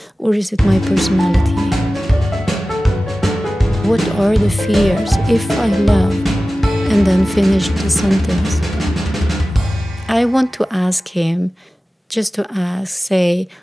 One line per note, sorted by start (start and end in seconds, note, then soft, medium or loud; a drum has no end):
0.58 0.75 A1 medium
0.58 0.81 A2 medium
0.58 0.81 E3 medium
0.58 0.81 A3 medium
0.58 0.80 C#4 loud
0.58 0.79 E4 loud
0.58 kick loud
0.58 snare soft
0.71 snare soft
0.80 0.95 A3 medium
0.80 0.95 C#4 medium
0.80 0.96 E4 medium
0.80 muted upright bass stroke medium
0.80 snare soft
0.96 1.12 C#2 loud
0.96 1.18 A2 medium
0.96 1.19 E3 medium
0.96 1.19 A3 medium
0.96 1.19 C#4 medium
0.96 1.18 E4 loud
0.96 snare loud
0.96 hi-hat pedal medium
1.19 1.30 E2 medium
1.19 1.33 A3 soft
1.19 1.34 C#4 medium
1.19 1.34 E4 medium
1.19 1.56 A5 medium
1.19 snare soft
1.33 1.50 D2 medium
1.33 1.56 E3 medium
1.33 1.57 A3 medium
1.33 1.56 C#4 medium
1.33 1.55 E4 medium
1.33 kick loud
1.33 snare soft
1.56 1.71 A3 soft
1.56 1.72 C#4 medium
1.56 1.72 E4 medium
1.56 1.72 B5 medium
1.56 muted upright bass stroke medium
1.56 snare soft
1.72 1.88 A1 medium
1.72 1.95 E3 medium
1.72 1.95 A3 medium
1.72 1.94 C#4 medium
1.72 1.93 E4 loud
1.72 1.94 F#5 medium
1.72 snare loud
1.72 hi-hat pedal medium
1.94 2.08 A3 soft
1.94 2.10 C#4 medium
1.94 2.10 E4 medium
1.94 2.10 C#5 medium
1.94 muted upright bass stroke medium
1.94 snare soft
2.02 snare soft
2.09 2.25 D2 medium
2.09 2.32 D3 medium
2.09 2.32 A3 medium
2.09 2.31 D4 medium
2.09 2.30 F#4 medium
2.09 2.32 D5 medium
2.09 kick loud
2.09 snare soft
2.21 snare soft
2.31 2.47 A3 soft
2.31 2.47 D4 soft
2.31 2.47 F#4 medium
2.31 2.47 E5 medium
2.31 muted upright bass stroke medium
2.31 snare soft
2.47 2.63 F#2 loud
2.47 2.70 D3 medium
2.47 2.70 A3 medium
2.47 2.69 D4 medium
2.47 2.68 F#4 medium
2.47 2.69 C#5 medium
2.47 snare loud
2.47 hi-hat pedal medium
2.69 2.80 A2 medium
2.69 2.84 A3 soft
2.69 2.84 D4 medium
2.69 2.85 F#4 medium
2.69 2.85 A4 loud
2.69 snare soft
2.84 3.01 F#2 medium
2.84 3.07 D3 medium
2.84 3.07 A3 medium
2.84 3.06 D4 medium
2.84 3.05 F#4 medium
2.84 3.07 B4 medium
2.84 kick loud
2.84 snare soft
3.06 3.22 A3 soft
3.06 3.22 D4 medium
3.06 3.23 F#4 medium
3.06 3.22 C#5 medium
3.06 muted upright bass stroke medium
3.06 snare soft
3.22 3.39 F#2 medium
3.22 3.45 D3 medium
3.22 3.45 A3 medium
3.22 3.44 D4 medium
3.22 3.43 F#4 medium
3.22 3.44 A4 medium
3.22 snare loud
3.22 hi-hat pedal medium
3.44 3.61 A3 soft
3.44 3.60 D4 medium
3.44 3.60 F#4 medium
3.44 3.80 G#4 medium
3.44 3.82 B4 medium
3.44 muted upright bass stroke medium
3.44 snare soft
3.60 3.77 E1 medium
3.60 3.83 E2 medium
3.60 3.83 B2 medium
3.60 3.83 E3 medium
3.60 3.82 G#3 medium
3.60 3.82 D4 medium
3.60 3.81 E4 medium
3.60 kick loud
3.60 snare soft
3.72 snare soft
3.82 3.97 E3 soft
3.82 3.98 G#3 soft
3.82 3.98 D4 medium
3.82 3.98 E4 medium
3.82 muted upright bass stroke medium
3.82 snare soft
3.98 4.14 G#1 medium
3.98 4.21 E2 medium
3.98 4.21 B2 loud
3.98 4.21 E3 medium
3.98 4.21 G#3 medium
3.98 4.20 D4 medium
3.98 4.19 E4 medium
3.98 snare loud
3.98 hi-hat pedal loud
4.20 4.32 B1 medium
4.20 4.34 E3 medium
4.20 4.35 G#3 medium
4.20 4.36 D4 medium
4.20 4.36 E4 medium
4.20 snare soft
4.35 4.52 A1 loud
4.35 4.58 E3 medium
4.35 4.58 G#3 medium
4.35 4.58 D4 medium
4.35 4.57 E4 medium
4.35 kick loud
4.35 snare soft
4.58 4.73 E3 soft
4.58 4.73 G#3 soft
4.58 4.73 D4 medium
4.58 4.74 E4 medium
4.58 4.74 C5 medium
4.58 muted upright bass stroke medium
4.58 snare soft
4.74 4.90 E1 loud
4.74 4.96 E2 medium
4.74 4.97 B2 medium
4.74 4.97 E3 medium
4.74 4.96 G#3 medium
4.74 4.96 D4 medium
4.74 4.95 E4 medium
4.74 4.96 D5 medium
4.74 snare loud
4.74 hi-hat pedal medium
4.96 5.11 E3 soft
4.96 5.12 G#3 medium
4.96 5.12 D4 medium
4.96 5.12 E4 medium
4.96 5.11 E5 medium
4.96 muted upright bass stroke medium
4.96 snare soft
5.08 5.34 A2 medium
5.08 5.11 F#5 medium
5.12 5.28 A1 loud
5.12 5.34 E3 medium
5.12 5.34 A3 medium
5.12 5.34 C#4 medium
5.12 5.33 E4 medium
5.12 5.49 G5 loud
5.12 kick loud
5.12 snare soft
5.23 snare soft
5.34 5.49 A3 medium
5.34 5.49 C#4 medium
5.34 5.50 E4 medium
5.34 muted upright bass stroke medium
5.34 snare soft
5.49 5.65 C#2 medium
5.49 5.72 A2 medium
5.49 5.72 E3 medium
5.49 5.72 A3 medium
5.49 5.72 C#4 medium
5.49 5.71 E4 medium
5.49 5.71 E5 medium
5.49 snare loud
5.49 hi-hat pedal medium
5.72 5.83 E2 medium
5.72 5.87 A3 soft
5.72 5.87 C#4 medium
5.72 5.87 E4 medium
5.72 5.87 C5 medium
5.72 snare soft
5.87 6.04 D2 medium
5.87 6.10 E3 medium
5.87 6.10 A3 medium
5.87 6.09 C#4 medium
5.87 6.08 E4 medium
5.87 6.09 A4 medium
5.87 kick loud
5.87 snare soft
6.09 6.25 A3 soft
6.09 6.25 C#4 medium
6.09 6.25 E4 medium
6.09 muted upright bass stroke medium
6.09 snare soft
6.25 6.41 A1 medium
6.25 6.48 A2 medium
6.25 6.48 E3 loud
6.25 6.48 A3 medium
6.25 6.47 C#4 medium
6.25 6.46 E4 loud
6.25 snare loud
6.25 hi-hat pedal medium
6.47 6.64 A3 soft
6.47 6.63 C#4 medium
6.47 6.63 E4 medium
6.47 snare soft
6.57 10.07 A2 medium
6.63 9.58 A1 loud
6.63 10.13 E3 medium
6.63 9.58 A4 loud
6.63 kick loud
6.63 crash loud
6.67 10.17 A3 medium
6.71 10.18 C#4 loud
6.71 10.18 E4 loud
6.86 floor tom soft
6.93 snare soft
7.00 floor tom soft
7.09 snare medium
7.19 floor tom medium
7.27 snare medium
7.35 floor tom medium
7.42 snare medium
7.52 floor tom medium
7.62 snare medium
7.69 floor tom medium
7.76 snare medium
7.86 floor tom medium
7.96 snare medium
8.03 floor tom medium
8.11 snare medium
8.19 floor tom medium
8.29 snare medium
8.38 floor tom medium
8.45 snare medium
8.52 floor tom medium
8.62 snare medium
8.73 floor tom medium
8.80 snare medium
8.87 floor tom medium
8.96 snare medium
9.06 floor tom medium
9.14 snare medium
9.21 floor tom medium
9.29 snare medium
9.40 floor tom loud
9.56 kick loud
9.56 crash loud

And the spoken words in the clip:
Or is it my personality? What are the fears if i love and then finish the sentence? I want to ask him just to ask, say,